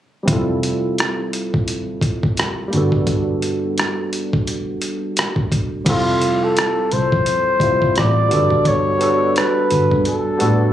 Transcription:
0.23 2.66 G3 medium
0.23 2.67 C4 medium
0.28 2.68 F1 medium
0.28 2.68 E4 medium
0.28 2.69 F4 medium
0.28 kick medium
0.28 closed hi-hat medium
0.33 2.70 A4 medium
0.63 closed hi-hat medium
0.98 cross-stick medium
0.98 closed hi-hat medium
1.33 closed hi-hat medium
1.54 kick medium
1.68 closed hi-hat medium
2.01 kick medium
2.01 closed hi-hat soft
2.23 kick medium
2.37 cross-stick medium
2.37 closed hi-hat medium
2.68 5.45 G3 medium
2.68 2.79 A#3 soft
2.72 5.48 G1 medium
2.72 5.47 D4 medium
2.72 5.48 F#4 medium
2.72 closed hi-hat medium
2.77 5.49 B3 medium
2.77 5.50 A4 medium
2.92 kick medium
3.07 kick medium
3.07 closed hi-hat medium
3.42 closed hi-hat medium
3.78 cross-stick medium
3.78 closed hi-hat medium
4.13 closed hi-hat medium
4.33 kick medium
4.47 closed hi-hat medium
4.82 closed hi-hat soft
5.17 cross-stick medium
5.17 closed hi-hat medium
5.36 kick medium
5.52 kick medium
5.52 closed hi-hat medium
5.84 6.73 F1 medium
5.84 6.11 G3 medium
5.84 6.12 C4 medium
5.84 6.12 E4 medium
5.84 6.13 F4 medium
5.84 kick loud
5.84 closed hi-hat medium
5.84 crash medium
5.89 6.45 F4 medium
5.89 6.14 A4 medium
6.22 closed hi-hat medium
6.44 6.94 A4 medium
6.57 cross-stick medium
6.57 closed hi-hat medium
6.91 7.09 C2 medium
6.91 7.99 C5 loud
6.91 closed hi-hat medium
7.12 7.25 F2 medium
7.12 kick medium
7.26 closed hi-hat medium
7.59 7.91 F1 medium
7.59 7.86 G3 medium
7.59 7.86 C4 medium
7.59 7.87 E4 medium
7.59 7.88 F4 medium
7.59 kick medium
7.59 closed hi-hat medium
7.64 7.88 C5 medium
7.82 kick medium
7.96 8.26 A1 medium
7.96 8.69 D5 loud
7.96 cross-stick medium
7.96 closed hi-hat medium
8.29 9.38 G1 medium
8.29 8.95 G3 medium
8.29 8.95 B3 medium
8.29 8.96 D4 medium
8.29 8.96 F#4 medium
8.29 closed hi-hat medium
8.33 8.97 A4 medium
8.50 kick medium
8.65 9.39 C#5 loud
8.65 kick medium
8.65 closed hi-hat medium
8.98 9.50 G3 medium
8.98 9.51 B3 medium
8.98 9.51 D4 medium
8.98 9.52 F#4 medium
8.98 closed hi-hat medium
9.03 9.52 A4 medium
9.36 10.06 B4 medium
9.36 cross-stick medium
9.36 closed hi-hat medium
9.71 9.88 G1 medium
9.71 closed hi-hat medium
9.91 10.04 G2 medium
9.91 kick medium
10.05 10.72 A4 medium
10.05 closed hi-hat medium
10.37 10.65 G3 medium
10.37 10.65 B3 medium
10.37 10.66 D4 medium
10.37 10.66 F#4 medium
10.37 closed hi-hat medium
10.41 10.70 A2 medium
10.41 10.67 A4 medium

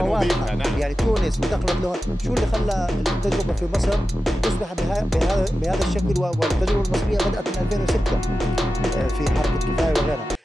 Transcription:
0.00 0.12 D#1 medium
0.13 0.81 D#1 medium
0.22 snare soft
0.30 snare loud
0.30 closed hi-hat medium
0.47 closed hi-hat soft
0.64 snare medium
0.64 closed hi-hat medium
0.73 kick medium
0.82 closed hi-hat soft
0.99 1.84 D#1 loud
0.99 kick loud
0.99 snare soft
0.99 closed hi-hat medium
1.16 snare medium
1.16 closed hi-hat soft
1.34 closed hi-hat medium
1.43 snare medium
1.50 kick medium
1.68 snare loud
1.68 closed hi-hat medium
1.94 snare soft
2.02 2.87 D#1 medium
2.02 closed hi-hat medium
2.20 closed hi-hat soft
2.37 kick loud
2.37 snare medium
2.37 closed hi-hat medium
2.54 snare medium
2.54 closed hi-hat soft
2.71 closed hi-hat medium
2.88 3.56 D#1 medium
2.88 snare soft
3.06 snare loud
3.06 closed hi-hat medium
3.23 closed hi-hat soft
3.32 snare medium
3.40 closed hi-hat medium
3.49 kick medium
3.57 closed hi-hat soft
3.74 4.60 D#1 loud
3.74 kick loud
3.74 closed hi-hat medium
3.83 snare soft
3.92 snare medium
3.92 closed hi-hat soft
4.09 closed hi-hat medium
4.26 kick medium
4.26 snare medium
4.43 snare loud
4.43 closed hi-hat medium
4.78 5.63 D#1 medium
4.78 snare medium
4.78 closed hi-hat medium
4.95 closed hi-hat soft
5.12 kick loud
5.12 closed hi-hat medium
5.21 snare medium
5.30 snare medium
5.30 closed hi-hat soft
5.47 closed hi-hat medium
5.64 5.81 D#1 medium
5.64 closed hi-hat soft
5.73 snare medium
5.81 6.16 A#1 medium
5.81 snare medium
5.81 closed hi-hat medium
5.90 high tom medium
5.99 closed hi-hat soft
5.99 high tom medium
6.08 mid tom medium
6.16 closed hi-hat medium
6.16 mid tom medium
6.33 closed hi-hat soft
6.33 mid tom medium
6.42 snare medium
6.50 7.36 D#1 loud
6.50 10.35 D#3 medium
6.50 kick loud
6.50 snare medium
6.50 closed hi-hat medium
6.62 10.35 A#3 medium
6.67 snare medium
6.67 closed hi-hat soft
6.85 closed hi-hat medium
6.94 10.35 F4 medium
6.94 snare medium
7.02 kick medium
7.20 snare loud
7.20 closed hi-hat medium
7.46 10.35 F#4 medium
7.46 snare medium
7.54 8.39 D#1 medium
7.54 closed hi-hat medium
7.71 closed hi-hat soft
7.88 kick loud
7.88 snare medium
7.88 closed hi-hat medium
8.06 snare medium
8.06 closed hi-hat soft
8.23 closed hi-hat medium
8.40 9.08 D#1 medium
8.40 snare medium
8.58 snare loud
8.58 closed hi-hat medium
8.75 closed hi-hat soft
8.84 snare medium
8.92 closed hi-hat medium
9.01 kick medium
9.09 closed hi-hat soft
9.26 10.12 D#1 medium
9.26 kick loud
9.26 closed hi-hat medium
9.36 snare soft
9.44 snare medium
9.44 closed hi-hat soft
9.61 closed hi-hat medium
9.78 kick medium
9.78 snare medium
9.95 snare loud
9.95 closed hi-hat medium
10.30 10.35 D#1 medium
10.30 snare soft
10.30 closed hi-hat medium

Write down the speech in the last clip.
واضحة. نعم. يعني تونس انتقلت له شو اللي خلى التجربة في مصر تصبح بهذا بهذا الشكل والتجربة المصرية بدأت من 2006 آه، في حركة كفاية وغيرها.